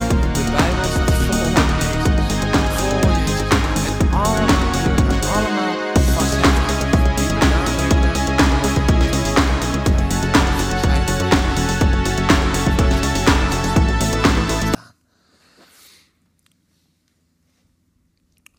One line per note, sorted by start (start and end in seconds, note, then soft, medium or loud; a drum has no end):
0.00 2.02 A#3 medium
0.10 0.21 D#1 loud
0.10 3.97 D#4 medium
0.10 2.04 F#4 medium
0.10 3.97 D#5 medium
0.10 2.04 F#5 medium
0.10 kick loud
0.10 closed hi-hat medium
0.22 0.33 D#1 medium
0.22 closed hi-hat soft
0.34 0.45 D#1 medium
0.34 open hi-hat loud
0.47 0.58 D#1 medium
0.47 closed hi-hat soft
0.59 0.70 D#1 loud
0.59 kick loud
0.59 snare loud
0.59 clap medium
0.59 closed hi-hat medium
0.71 0.82 D#1 medium
0.71 closed hi-hat soft
0.83 0.94 D#1 medium
0.83 open hi-hat loud
0.96 1.07 D#1 medium
0.96 kick medium
0.96 closed hi-hat soft
1.08 1.19 D#1 loud
1.08 kick loud
1.08 closed hi-hat medium
1.20 1.31 D#1 medium
1.20 snare soft
1.20 closed hi-hat soft
1.32 1.43 D#1 loud
1.32 open hi-hat loud
1.45 1.55 D#1 medium
1.45 open hi-hat medium
1.57 1.68 D#2 loud
1.57 kick loud
1.57 snare loud
1.57 clap medium
1.57 closed hi-hat medium
1.69 1.80 D#1 medium
1.69 closed hi-hat soft
1.81 1.92 D#1 medium
1.81 open hi-hat loud
1.93 2.04 D#1 medium
1.93 closed hi-hat soft
2.05 2.16 G#1 loud
2.05 3.99 C4 medium
2.05 3.99 G#4 medium
2.05 3.99 G#5 medium
2.05 kick loud
2.05 closed hi-hat medium
2.18 2.29 G#1 medium
2.18 closed hi-hat soft
2.30 2.41 G#1 loud
2.30 open hi-hat loud
2.42 2.53 G#1 medium
2.42 closed hi-hat soft
2.54 2.65 G#1 loud
2.54 kick loud
2.54 snare loud
2.54 clap medium
2.54 closed hi-hat medium
2.66 2.77 G#1 medium
2.66 closed hi-hat soft
2.78 2.89 G#1 medium
2.78 open hi-hat loud
2.91 3.02 G#1 medium
2.91 closed hi-hat soft
3.03 3.14 G#1 loud
3.03 kick loud
3.03 closed hi-hat medium
3.15 3.26 G#1 medium
3.15 closed hi-hat soft
3.27 3.38 G#1 medium
3.27 open hi-hat loud
3.39 3.50 G#1 medium
3.39 closed hi-hat soft
3.52 3.63 G#2 loud
3.52 kick loud
3.52 snare loud
3.52 clap loud
3.52 closed hi-hat medium
3.64 3.75 G#1 medium
3.64 closed hi-hat soft
3.76 3.87 G#1 medium
3.76 open hi-hat loud
3.88 3.99 G#1 medium
3.88 open hi-hat medium
4.00 4.11 F#1 loud
4.00 4.97 A#3 medium
4.00 4.97 C#4 medium
4.00 4.97 F#4 medium
4.00 4.97 C#5 medium
4.00 4.97 F#5 medium
4.00 kick loud
4.00 closed hi-hat medium
4.13 4.24 F#1 medium
4.13 closed hi-hat soft
4.25 4.36 F#1 medium
4.25 open hi-hat loud
4.37 4.48 F#1 medium
4.37 closed hi-hat soft
4.49 4.60 F#1 loud
4.49 kick loud
4.49 snare loud
4.49 clap loud
4.49 closed hi-hat medium
4.61 4.72 F#1 medium
4.61 closed hi-hat soft
4.74 4.85 F#1 medium
4.74 open hi-hat loud
4.86 4.97 F#1 medium
4.86 kick medium
4.86 closed hi-hat soft
4.98 5.09 G#1 loud
4.98 5.95 G#3 medium
4.98 5.95 D#4 medium
4.98 5.95 F#4 medium
4.98 5.95 C5 medium
4.98 5.95 F#5 medium
4.98 kick loud
4.98 closed hi-hat medium
5.10 5.21 G#1 medium
5.10 snare soft
5.10 closed hi-hat soft
5.22 5.33 G#1 medium
5.22 open hi-hat loud
5.35 5.46 G#1 medium
5.35 open hi-hat medium
5.96 6.07 C#2 loud
5.96 9.82 C#4 medium
5.96 9.82 E4 medium
5.96 9.82 G#4 medium
5.96 9.82 D#5 medium
5.96 9.82 G#5 medium
5.96 kick loud
5.96 closed hi-hat medium
5.96 crash loud
6.08 6.19 C#2 medium
6.08 closed hi-hat soft
6.20 6.31 C#2 loud
6.20 open hi-hat loud
6.32 6.43 C#2 medium
6.32 closed hi-hat medium
6.44 6.55 C#2 loud
6.44 kick loud
6.44 snare loud
6.44 clap loud
6.44 closed hi-hat medium
6.57 6.68 C#2 medium
6.57 closed hi-hat soft
6.69 6.80 C#2 loud
6.69 open hi-hat loud
6.81 6.92 C#2 medium
6.81 closed hi-hat medium
6.93 7.04 B1 loud
6.93 kick loud
6.93 closed hi-hat medium
7.05 7.16 C#2 medium
7.05 closed hi-hat soft
7.17 7.28 C#2 loud
7.17 open hi-hat loud
7.30 7.41 G#1 medium
7.30 closed hi-hat medium
7.42 7.53 C#2 loud
7.42 kick loud
7.42 snare loud
7.42 clap loud
7.42 closed hi-hat medium
7.54 7.65 C#2 medium
7.66 7.77 B1 loud
7.66 open hi-hat loud
7.78 7.89 C#2 medium
7.78 open hi-hat medium
7.91 8.02 C#2 loud
7.91 kick loud
7.91 closed hi-hat medium
8.03 8.14 C#2 medium
8.03 closed hi-hat soft
8.15 8.26 C#2 loud
8.15 open hi-hat loud
8.27 8.38 C#2 medium
8.27 closed hi-hat medium
8.39 8.50 C#2 loud
8.39 kick loud
8.39 snare loud
8.39 clap loud
8.39 closed hi-hat medium
8.52 8.63 C#2 medium
8.52 closed hi-hat soft
8.64 8.75 C#2 medium
8.64 open hi-hat loud
8.76 8.87 C#2 medium
8.76 kick medium
8.76 closed hi-hat medium
8.88 8.99 B1 loud
8.88 kick loud
8.88 closed hi-hat medium
9.01 9.11 C#2 medium
9.01 snare soft
9.01 closed hi-hat soft
9.13 9.24 C#2 loud
9.13 open hi-hat loud
9.25 9.36 G#1 medium
9.25 open hi-hat medium
9.37 9.48 C#2 loud
9.37 kick loud
9.37 snare loud
9.37 clap loud
9.37 closed hi-hat medium
9.49 9.60 C#2 medium
9.61 9.72 B1 loud
9.61 open hi-hat loud
9.74 9.85 C#2 medium
9.74 closed hi-hat medium
9.86 9.97 F#1 loud
9.86 13.73 C#4 medium
9.86 13.73 F#4 medium
9.86 14.75 A4 medium
9.86 11.79 F#5 medium
9.86 14.75 A5 medium
9.86 kick loud
9.86 closed hi-hat medium
9.98 10.09 F#1 medium
9.98 closed hi-hat soft
10.10 10.21 F#1 medium
10.10 open hi-hat loud
10.23 10.33 F#1 medium
10.23 closed hi-hat medium
10.35 10.46 F#1 loud
10.35 kick loud
10.35 snare loud
10.35 clap loud
10.35 closed hi-hat medium
10.47 10.58 F#1 medium
10.47 closed hi-hat soft
10.59 10.70 F#1 medium
10.59 open hi-hat loud
10.71 10.82 F#1 medium
10.71 closed hi-hat medium
10.83 10.94 E1 loud
10.83 kick loud
10.83 closed hi-hat medium
10.96 11.06 F#1 medium
10.96 closed hi-hat soft
11.08 11.19 F#1 loud
11.08 open hi-hat loud
11.20 11.31 F#2 medium
11.20 closed hi-hat soft
11.32 11.43 F#1 loud
11.32 kick loud
11.32 snare loud
11.32 clap loud
11.32 closed hi-hat medium
11.44 11.55 F#1 medium
11.57 11.67 E1 medium
11.57 open hi-hat loud
11.69 11.80 F#1 medium
11.69 open hi-hat medium
11.81 11.92 F#1 loud
11.81 14.75 E5 medium
11.81 kick loud
11.81 closed hi-hat medium
11.93 12.04 F#1 medium
11.93 closed hi-hat soft
12.05 12.16 F#1 loud
12.05 open hi-hat loud
12.18 12.29 F#1 medium
12.18 closed hi-hat medium
12.30 12.41 F#1 loud
12.30 kick loud
12.30 snare loud
12.30 clap loud
12.30 closed hi-hat medium
12.42 12.53 F#1 medium
12.42 closed hi-hat soft
12.54 12.65 F#1 loud
12.54 open hi-hat loud
12.66 12.77 F#1 medium
12.66 kick medium
12.66 closed hi-hat medium
12.79 12.89 E1 loud
12.79 kick loud
12.79 closed hi-hat medium
12.91 13.02 F#1 medium
12.91 snare soft
12.91 closed hi-hat soft
13.03 13.14 C#2 medium
13.03 open hi-hat loud
13.15 13.26 F#1 medium
13.15 open hi-hat medium
13.27 13.38 F#1 loud
13.27 kick loud
13.27 snare loud
13.27 clap loud
13.27 closed hi-hat medium
13.40 13.51 F#1 medium
13.52 13.63 F#1 medium
13.52 open hi-hat loud
13.64 13.75 F#1 medium
13.64 closed hi-hat soft
13.76 13.87 A1 loud
13.76 14.75 B3 medium
13.76 14.75 E4 medium
13.76 kick loud
13.76 closed hi-hat medium
13.88 13.99 A1 medium
13.88 closed hi-hat soft
14.00 14.11 A1 loud
14.00 open hi-hat loud
14.13 14.24 A1 medium
14.13 closed hi-hat medium
14.25 14.36 A1 loud
14.25 kick loud
14.25 snare loud
14.25 clap loud
14.25 closed hi-hat medium
14.37 14.48 A1 medium
14.37 closed hi-hat soft
14.49 14.60 A1 loud
14.49 open hi-hat loud
14.61 14.72 A1 medium
14.61 closed hi-hat medium